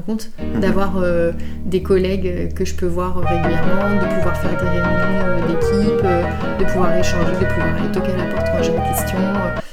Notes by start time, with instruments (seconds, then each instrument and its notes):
0.38 fingered electric bass D#2, nylon-string guitar D#3 G3 A#3 D#4
1.82 fingered electric bass D#2
3.23 fingered electric bass D#2, accordion D#5, ney G5, darbuka dum
3.34 darbuka tek
3.43 nylon-string guitar D#3 G3 A#3 D#4, accordion B4, ney D#5, darbuka tek
3.54 darbuka tek
3.63 nylon-string guitar D#3 G3 A#3 D#4, accordion A#4, ney C#5, darbuka tek
3.72 darbuka tek
3.80 fingered electric bass A#1, accordion A#4, ney D#5, darbuka tek
3.92 darbuka tek
4.02 nylon-string guitar D#3 G3 A#3 D#4, accordion C#5, ney E5, darbuka tek
4.21 fingered electric bass D#2, accordion A#4, ney D#5, darbuka tek, darbuka dum
4.34 darbuka tek
4.42 nylon-string guitar D#3 G3 A#3 D#4, accordion A#4, ney C#5, darbuka tek
4.48 accordion B4, ney D#5
4.52 accordion A#4, ney C#5
4.62 fingered electric bass D#2, accordion A#4, ney D#5, darbuka dum
4.74 darbuka tek
4.83 nylon-string guitar D#3 G3 A#3 D#4, darbuka tek
4.94 darbuka tek
5.01 nylon-string guitar D#3 G3 A#3 D#4, darbuka tek
5.12 darbuka tek
5.20 fingered electric bass A#1, accordion A#4, ney C#5, darbuka tek
5.32 darbuka tek
5.42 nylon-string guitar D#3 G3 A#3 D#4, accordion G#4, ney B4, darbuka tek
5.47 accordion A#4, ney C#5
5.52 accordion G#4, ney B4
5.61 fingered electric bass D#2, accordion G4, ney A#4, darbuka tek, darbuka dum
5.72 darbuka tek
5.82 nylon-string guitar D#3 G3 A#3 D#4, accordion G4, ney A#4
6.01 fingered electric bass E2, accordion E5, ney G5, darbuka dum
6.12 darbuka tek
6.22 nylon-string guitar E3 G#3 B3 E4, accordion B4, ney D#5, darbuka tek
6.32 darbuka tek
6.40 nylon-string guitar E3 G#3 B3 E4, accordion A#4, ney C#5, darbuka tek
6.50 darbuka tek
6.59 fingered electric bass B1, accordion B4, ney D#5, darbuka tek
6.70 darbuka tek
6.77 accordion D#5, ney G5
6.81 nylon-string guitar E3 G#3 B3 E4, accordion C#5, ney E5
6.99 fingered electric bass E2, accordion B4, ney D#5, darbuka tek, darbuka dum
7.11 darbuka tek
7.20 nylon-string guitar E3 G#3 B3 E4, accordion A#4, darbuka tek
7.24 ney C#5
7.40 fingered electric bass E2, accordion B4, ney D#5, darbuka dum
7.51 darbuka tek
7.60 nylon-string guitar E3 G#3 B3 E4, darbuka tek
7.70 darbuka tek
7.78 nylon-string guitar E3 G#3 B3 E4, darbuka tek
7.89 darbuka tek
7.96 fingered electric bass B1, accordion G#4, ney C#5, darbuka tek
8.08 darbuka tek
8.17 nylon-string guitar E3 G#3 B3 E4, accordion B4, ney D#5, darbuka tek
8.28 darbuka tek
8.36 fingered electric bass E2, accordion B4, ney E5, darbuka tek, darbuka dum
8.48 darbuka tek
8.58 nylon-string guitar E3 G#3 B3 E4, accordion G#4, ney B4, darbuka tek
8.69 darbuka tek
8.77 fingered electric bass D#2, accordion D#5, ney G5, darbuka dum
8.88 darbuka tek
8.97 nylon-string guitar D#3 G3 A#3 D#4, accordion B4, ney D#5, darbuka tek
9.07 darbuka tek
9.15 nylon-string guitar D#3 G3 A#3 D#4, accordion A#4, ney C#5, darbuka tek
9.25 darbuka tek
9.33 fingered electric bass A#1, accordion A#4, ney D#5, darbuka tek
9.46 darbuka tek
9.56 nylon-string guitar D#3 G3 A#3, accordion C#5, ney E5, darbuka tek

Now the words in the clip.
compte mhm. d'avoir euh, des collègues euh, que je peux voir régulièrement, de pouvoir faire des réunions euh, d'équipe, de pouvoir échanger, de pouvoir aller toquer à la porte quand j'ai une question,